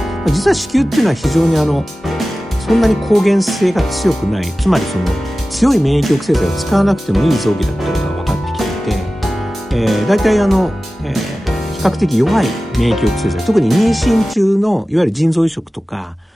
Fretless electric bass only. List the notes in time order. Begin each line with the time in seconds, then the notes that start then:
Already playing: F1
0.45 G1
0.77 D2
1.24 D#2
1.56 D#2
2.04 D#2
2.52 C2
2.84 D2
3.79 C2
4.59 C2
5.07 C2
5.54 A#1
5.87 C2
6.35 D2
6.67 D2
7.15 D2
7.63 D2
7.95 D3
8.27 D3
8.42 E2
8.58 G#1
8.91 F1
9.07 F#1
9.23 G1
9.71 G1
10.19 F1
10.67 G1
10.99 D2
11.47 D#2
11.79 D#2
12.27 D#2
12.75 C2
13.07 D2
13.87 D#2
14.02 C3